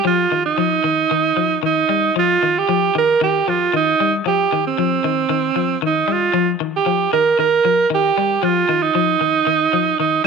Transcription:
0.05 F3 F4
0.32 D#3
0.46 D#4
0.58 F3
0.84 D#3
1.11 D#3
1.37 F3
1.63 D#3 D#4
1.89 G3
2.16 F3 F4
2.43 D#3
2.58 G4
2.69 F3
2.95 D#3 A#4
3.21 D#3 G4
3.48 F3 F4
3.74 D#3 D#4
4.00 G3
4.26 F3 G4
4.52 D#3
4.67 C4
4.78 F3
5.04 D#3
5.29 D#3
5.56 F3
5.82 D#3 D#4
6.08 G3
6.13 F4
6.34 F3
6.60 D#3
6.76 G4
6.86 F3
7.13 D#3 A#4
7.39 D#3 A#4
7.65 F3
7.90 D#3
7.95 G4
8.18 G3
8.43 F3 F4
8.69 D#3
8.82 D#4
8.95 F3
9.21 D#3
9.47 D#3
9.73 F3
9.99 D#3 D#4

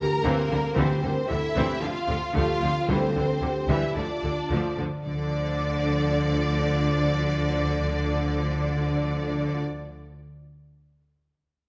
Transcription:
Already playing: D3 G4 A#4 A#5
0.23 D2 D3 E3 A#3 C4 G4 A#4
0.50 D2 C3 D3 G3 A4
0.75 D2 D3 E3 C4 G4 C5
1.03 D2 C3 D3 G3 A#4
1.27 D2 C3 D3 E3 A4 E5
1.31 E4
1.56 D2 D3 E3 C4 G4
1.81 D2 C3 D3 F3 F4 F5
2.07 D2 C3 D3 A4
2.34 D2 D3 F3 A3 F4 G4 F5
2.61 D2 C3 D3 F3 F4
2.88 D2 D3 E3 G3 C4 A4 C5
3.15 D2 C3 D3 E3
3.41 D2 C3 D3 G4
3.68 D2 D3 E3 G3 E4 E5
3.95 D2 D3 F3 D4 F4 D5
4.23 D2 D3
4.50 D2 D3 F3 A3
4.78 D2 D3 F3
5.04 D2 D3 F3 D4 D5

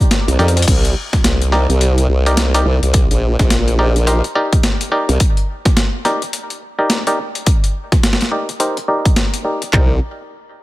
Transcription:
Already playing: D#4 G4 A#4 D5
0.00 closed hi-hat
0.11 snare, closed hi-hat
0.28 C2, closed hi-hat
0.39 F2 D#4 G4 A#4 D5, closed hi-hat
0.48 closed hi-hat
0.57 closed hi-hat
0.62 closed hi-hat
0.68 C2, kick, closed hi-hat, crash
0.85 closed hi-hat
1.13 kick, snare, closed hi-hat
1.24 C2, snare, closed hi-hat
1.42 closed hi-hat
1.52 D#4 G4 A#4 D5, snare
1.69 C2, closed hi-hat
1.81 closed hi-hat
1.98 closed hi-hat
2.09 C2
2.26 D#4 G4 A#4 D5, closed hi-hat
2.37 snare, closed hi-hat
2.54 D#4 G4 A#4 D5, closed hi-hat
2.65 C2
2.82 C2, closed hi-hat
2.94 kick, closed hi-hat
3.10 A#1, closed hi-hat
3.39 A#1, kick, snare, closed hi-hat
3.50 snare, closed hi-hat
3.68 closed hi-hat
3.79 D#4 G4 A#4 D5
3.96 closed hi-hat
4.07 D#4 G4 A#4 C5, closed hi-hat
4.24 closed hi-hat
4.35 D#4 G4 A#4 D5
4.53 kick, closed hi-hat
4.63 snare, closed hi-hat
4.81 closed hi-hat
4.92 D#4 G4 A#4 D5
5.09 C2, closed hi-hat
5.20 kick, closed hi-hat
5.37 closed hi-hat
5.65 kick, snare, closed hi-hat
5.77 snare, closed hi-hat
6.05 D#4 G4 A#4 D5, snare, closed hi-hat
6.22 closed hi-hat
6.33 closed hi-hat
6.50 closed hi-hat
6.79 D#4 G4 A#4 D5
6.90 snare, closed hi-hat
7.07 D#4 G4 A#4 D5, closed hi-hat
7.35 closed hi-hat
7.46 kick, closed hi-hat
7.64 closed hi-hat
7.92 kick, snare, closed hi-hat
8.03 snare, closed hi-hat
8.13 snare
8.21 snare, closed hi-hat
8.31 D#4 G4 A#4 D5
8.49 closed hi-hat
8.60 D#4 G4 A#4 C5, closed hi-hat
8.77 closed hi-hat
8.88 D#4 G4 A#4 D5
9.05 kick, closed hi-hat
9.16 snare, closed hi-hat
9.34 closed hi-hat
9.45 D#4 G4 A#4 D5
9.62 closed hi-hat
9.73 C2 D#4 G4 A#4 D5, kick, clap

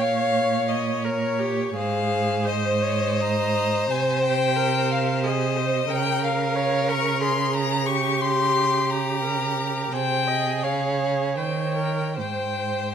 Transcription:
Already playing: A#2 C#5
0.00 F5
0.69 D#5
1.04 A#4 C#5
1.39 G4
1.74 G#2 G#4 C5 F5
2.45 C5 D#5
2.82 C#5
3.20 D#5 A#5
3.90 C3 C5 G#5
4.23 G5
4.56 A#4
4.91 F5
5.23 G#4 D#5
5.57 C5
5.89 C#3 A#4 G5
6.23 F5
6.56 C#5
6.89 A#4 C#6
7.21 G#4 C6
7.53 A#5
7.86 G4 C#6
8.21 C6
8.90 A#5
9.23 A#4
9.92 C3 G#4 C5 G5
10.27 D#5
10.63 C#3 C#5 F5
11.36 D#3 C5 C#5 G5
11.77 A#4
12.18 G#2 C5 G5

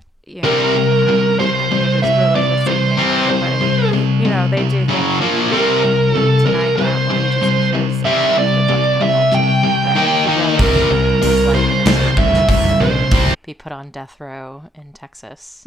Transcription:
0.43 C3 G3 C4 A#4
0.76 C3 G3
1.09 C3 G3
1.39 C3 G3 C5
1.72 C3 G3
2.03 C3 G3 E5
2.35 C3 G3 D5
2.66 C3 G3 C5
2.97 C3 G3 C4
3.29 C3 G3 C5
3.61 C3 G3
3.93 C3 G3
4.25 C3 G3
4.57 C3 G3
4.88 F#2 C#3 F#3
5.21 A#2 F3 A#3
5.52 C3 G3 C4 A#4
5.84 C3 G3
6.13 C3 G3 A4
6.46 C3 G3 A#4
6.77 C3 G3 C5
7.10 C3 G3
7.43 C3 G3
7.75 C3 G3
8.05 C3 G3 C4 E5
8.38 C3 G3 D5
8.69 C3 G3
9.01 C3 G3 E5
9.32 C3 G3 G5
9.63 C3 G3
9.95 D#3 A#3 D#4
10.27 D#3 A#3 D#4
10.59 C2 C3 G3 C4 A#4, kick, open hi-hat
10.91 C2 C3 G3
11.22 C2 C3 G3, open hi-hat
11.55 C3 G3 C5
11.85 C2 C3 G3, snare, open hi-hat
12.17 C2 C3 G3 E5, kick
12.34 snare
12.49 C2 C3 G3 E5, kick, open hi-hat
12.80 A#1 C3 G3 C5
13.11 C2 C3 G3 C4, kick, open hi-hat

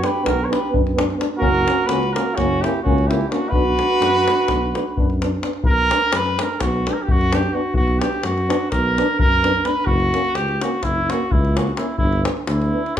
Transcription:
0.01 B3 D4 G4, davul high
0.06 B4
0.23 B1 B3 D4 F#4 A#4, davul high, davul low
0.42 A#4 C#5
0.49 B3 D4 G4 B4, davul high
0.71 B3 D4, davul low
0.75 F#2
0.87 davul high
0.95 B3 D4, davul high
1.10 davul high
1.16 B3 D4
1.21 davul high
1.38 F#1 A#3 C#4 F#4 A#4, davul low
1.55 davul high
1.64 A#3, davul high
1.68 C#4
1.78 davul high
1.85 C#2 A#3 F#4 B4, davul high
1.90 C#4
2.03 davul high
2.13 A#3 C#4 F#4 A#4, davul high
2.35 F#1 A#3 C#4 F#4, davul high, davul low
2.61 C#4 E4 G4, davul high
2.65 A#3
2.83 C#2 A#3 C#4 F#4, davul low
2.98 davul high
3.07 C#4 E4 G4, davul high
3.11 A#3
3.21 davul high
3.29 A#3 C#4 D4 F#4, davul high
3.49 B1 B3 D4 F#4 B4, davul low
3.65 davul high
3.78 B3 D4, davul high
3.90 davul high
4.00 F#2 B3 D4, davul high
4.15 davul high
4.27 B3 D4, davul high
4.48 B1 B3 D4, davul high, davul low
4.75 B3 D4, davul high
4.97 F#2 B3 D4, davul low
5.10 davul high
5.21 B3 D4, davul high
5.42 B3 D4, davul high
5.53 davul high
5.63 B1 A#4, davul low
5.78 davul high
5.90 B3 D4, davul high
6.02 davul high
6.13 F#2 B4, davul high
6.26 davul high
6.39 B3 D4 A#4, davul high
6.60 B1 F#4, davul high, davul low
6.87 B3 D4 G4, davul high
6.93 A#4
7.02 G4
7.08 F#2 F#4, davul low
7.21 davul high
7.32 B3 D4 G4, davul high
7.43 davul high
7.53 B3 D4 F#4
7.74 B1 F#4, davul low
7.87 davul high
7.99 B3 D4 G4, davul high
8.13 davul high
8.23 F#2 F#4, davul high
8.38 davul high
8.48 B3 D4, davul high
8.71 B1 A#4, davul high, davul low
8.97 B3 D4, davul high
9.19 F#2 A#4, davul low
9.33 davul high
9.43 B3 D4, davul high
9.54 davul high
9.64 B3 D4 B4, davul high
9.85 F#1 F#4, davul low
10.00 davul high
10.13 A#3 C#4, davul high
10.25 davul high
10.34 C#2 G4, davul high
10.48 davul high
10.61 A#3 C#4 F#4, davul high
10.82 F#1 E4, davul high, davul low
11.10 A#3 C#4 F#4, davul high
11.31 C#2 E4, davul low
11.45 davul high
11.56 A#3 C#4 F#4, davul high
11.67 davul high
11.73 F#4, davul high
11.78 A#3 C#4 E4
11.98 G1 E4, davul low
12.13 davul high
12.24 B3 D4, davul high
12.37 davul high
12.47 D2 E4, davul high
12.62 davul high
12.72 B3 D4
12.86 davul high

